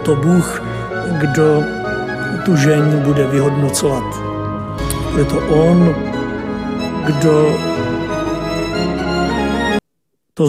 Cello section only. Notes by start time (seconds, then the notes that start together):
0.00 A#2
0.29 A#2
0.60 A#2
0.90 A2
1.22 A2
1.53 A2
1.84 C3
2.15 C3
2.47 C3
2.79 C#3
3.11 E2
3.43 F#2
3.76 G#2
4.78 C#3
5.04 D#3
5.12 C#3
5.38 B2
5.46 C#3
5.80 G#2
6.04 G#2
6.12 B2
6.38 A2
6.46 G#2
6.79 E3
7.03 F#3
7.12 E3
7.35 D#3
7.44 E3
7.76 B2
8.01 B2
8.08 D#3
8.25 D#3
8.33 E3
8.41 E3
8.73 F3
8.98 F#3
9.06 F3
9.30 A#3
9.38 G#3
9.55 A#3
9.72 G#3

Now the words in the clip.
to Bůh, kdo tu žeň bude vyhodnocovat. Bude to On, kdo to